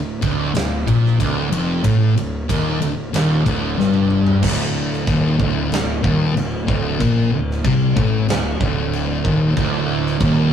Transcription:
0.00 0.21 D1 medium
0.00 0.16 D2 medium
0.21 0.53 D1 medium
0.21 0.53 D2 loud
0.21 kick loud
0.21 ride medium
0.54 0.86 D1 medium
0.54 0.81 D2 medium
0.54 snare loud
0.54 ride medium
0.86 1.18 A#1 medium
0.86 1.18 A#2 loud
0.86 kick loud
0.86 ride medium
1.06 snare soft
1.19 1.50 D1 medium
1.19 1.51 D2 loud
1.19 kick loud
1.19 ride medium
1.51 1.82 F1 medium
1.51 1.83 F2 loud
1.51 ride medium
1.83 2.15 A1 loud
1.83 2.15 A2 loud
1.83 kick loud
1.83 ride medium
2.16 2.47 D1 medium
2.16 2.43 D2 medium
2.16 ride medium
2.49 2.79 D#1 medium
2.49 2.80 D#2 medium
2.49 kick loud
2.49 ride loud
2.82 3.12 D1 medium
2.82 3.08 D2 medium
2.82 ride medium
3.13 3.44 D#1 medium
3.13 3.45 D#2 loud
3.13 snare loud
3.13 ride medium
3.45 3.76 D1 medium
3.45 3.77 D2 loud
3.45 kick loud
3.45 ride medium
3.78 4.39 G1 medium
3.78 4.42 G2 loud
3.78 snare medium
3.94 high tom medium
4.10 mid tom medium
4.27 floor tom medium
4.42 5.03 D1 loud
4.42 5.06 D2 loud
4.42 kick loud
4.42 crash loud
4.42 crash medium
4.93 snare soft
5.07 5.37 D#1 medium
5.07 5.39 D#2 loud
5.07 kick loud
5.07 crash medium
5.39 5.70 D1 loud
5.39 5.70 D2 loud
5.39 kick loud
5.71 6.01 D1 medium
5.71 5.98 D2 medium
5.71 snare loud
5.71 crash medium
6.03 6.34 D#1 loud
6.03 6.34 D#2 loud
6.03 kick loud
6.36 6.66 D1 medium
6.36 6.62 D2 medium
6.36 crash medium
6.67 6.98 D1 loud
6.67 6.99 D2 loud
6.67 kick loud
7.00 7.30 A#1 loud
7.00 7.31 A#2 loud
7.00 kick loud
7.00 crash medium
7.32 7.63 D1 medium
7.32 7.58 D2 medium
7.51 snare soft
7.65 7.94 C2 medium
7.65 7.96 C3 loud
7.65 kick loud
7.65 crash medium
7.96 8.26 A1 loud
7.96 8.27 A2 loud
7.96 kick loud
8.28 8.58 D1 medium
8.28 8.54 D2 medium
8.28 snare loud
8.28 crash medium
8.60 9.21 D1 loud
8.60 9.24 D2 loud
8.60 kick loud
8.93 crash medium
9.24 9.55 D#1 loud
9.24 9.55 D#2 loud
9.24 kick loud
9.56 10.17 D1 loud
9.56 10.19 D2 loud
9.56 kick loud
9.56 crash medium
10.06 snare soft
10.20 10.50 D#1 medium
10.20 10.52 D#2 loud
10.20 kick loud
10.20 crash medium

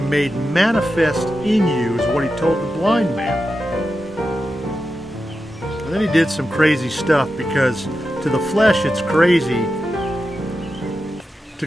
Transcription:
0.00 0.37 A#1 soft
0.00 0.31 D3 soft
0.00 0.31 G3 soft
0.00 0.34 D4 medium
0.00 0.13 G4 medium
0.33 0.71 D3 soft
0.33 0.71 G3 soft
0.33 0.71 D4 medium
0.74 1.16 A1 medium
0.74 0.85 C5 loud
0.83 0.95 B4 medium
0.94 1.06 A4 medium
1.04 1.16 C5 medium
1.14 1.56 C3 soft
1.14 1.56 F#3 medium
1.14 1.56 F#4 medium
1.14 1.56 G4 medium
1.14 1.59 B4 medium
1.59 1.97 C3 soft
1.59 1.98 F#3 soft
1.59 1.99 F#4 medium
1.59 2.01 A4 medium
1.99 2.42 A#1 medium
1.99 2.10 D5 loud
2.09 2.21 D#5 medium
2.20 2.32 D5 medium
2.31 2.43 A#4 medium
2.42 2.83 D3 soft
2.42 2.83 G3 soft
2.42 2.83 D4 medium
2.42 2.84 A4 medium
2.42 2.86 C5 medium
2.86 3.25 D3 soft
2.86 3.25 G3 soft
2.86 3.25 D4 medium
2.86 3.16 A#4 medium
2.86 3.18 D5 medium
3.17 3.28 G5 medium
3.27 3.71 B1 medium
3.27 3.48 D5 medium
3.27 3.49 F5 medium
3.48 3.60 D#5 medium
3.60 3.72 C5 medium
3.72 4.14 F3 soft
3.72 4.15 G3 soft
3.72 4.15 D4 soft
3.72 4.15 B4 medium
3.72 4.18 D5 medium
4.17 4.63 C2 medium
4.17 4.60 D#3 soft
4.17 4.60 G3 soft
4.17 4.61 C4 soft
4.17 4.61 G4 medium
4.17 4.64 A#4 medium
4.63 4.98 D3 soft
4.63 5.03 F#3 soft
4.63 5.03 A3 soft
4.63 5.59 F#4 soft
4.63 5.63 A4 medium
5.13 5.48 A2 soft
5.62 5.95 D2 soft
5.62 5.97 A#4 medium
5.97 6.08 D#5 medium
6.07 6.52 G2 medium
6.07 6.53 D5 medium
6.52 6.95 D3 soft
6.52 6.95 G3 soft
6.52 6.96 A#3 soft
6.52 6.99 C5 medium
6.97 7.37 D3 soft
6.97 7.37 G3 soft
6.97 7.38 A#3 soft
6.97 7.41 A#4 medium
7.40 7.83 G2 medium
7.40 8.06 A4 medium
7.85 8.23 D3 soft
7.85 8.23 F#3 soft
7.85 8.23 C4 soft
8.05 8.16 C5 medium
8.16 8.27 A#4 medium
8.27 8.64 D3 soft
8.27 8.64 F#3 soft
8.27 8.64 C4 medium
8.27 8.57 A4 medium
8.58 8.67 D5 medium
8.66 9.09 G2 medium
8.66 8.87 C5 loud
8.87 8.98 D5 medium
8.98 9.09 C5 medium
9.09 9.49 D3 soft
9.09 9.49 G3 soft
9.09 9.50 A#3 soft
9.09 9.42 A#4 medium
9.41 9.53 G4 medium
9.52 9.90 D3 soft
9.52 9.90 G3 soft
9.52 9.91 A#3 medium
9.52 9.83 A4 medium
9.83 9.94 F4 medium
9.93 10.36 A#1 medium
9.93 10.59 G4 medium
10.38 10.77 D3 soft
10.38 10.77 G3 soft
10.38 10.78 A#3 medium
10.81 11.18 D3 medium
10.81 11.18 G3 soft
10.81 11.18 A#3 medium

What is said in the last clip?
made manifest in you, is what he told the blind man. And then he did some crazy stuff because to the flesh it's crazy to